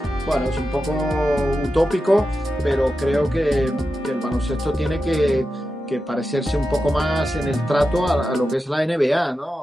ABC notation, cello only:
X:1
M:4/4
L:1/16
Q:"Swing 16ths" 1/4=112
K:Bbmix
V:1 name="Cello"
G2 A2 G2 F6- F3/2 F/2 E2 | D2 E4- E D C8- | C8 z8 | E4 F4 E6 B,2 |]